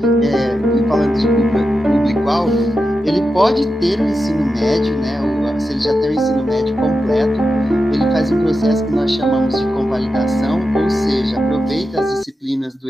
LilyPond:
<<
  \new Staff \with { instrumentName = "Felt piano" } { \time 5/4 \key d \minor \tempo 4 = 98 bes8 g'8 bes8 g'8 bes8 g'8 d'8 g'8 bes8 g'8 | d'8 a'4 d'4 a'4 d'4 a'8 | c'8 a'8 c'8 a'8 c'8 f'8 c'8 f'8 a8 f'8 | c'8 g'4 c'4 g'4 c'4 g'8 | }
  \new Staff \with { instrumentName = "Cello" } { \clef bass \time 5/4 \key d \minor d,1~ d,4 | d,1~ d,4 | d,1~ d,4 | d,1~ d,4 | }
>>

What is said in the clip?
é, falando de público-alvo, ele pode ter o ensino médio, né, se ele já tem o ensino médio completo, ele faz um processo que nós chamamos de convalidação, ou seja, aproveita as disciplinas do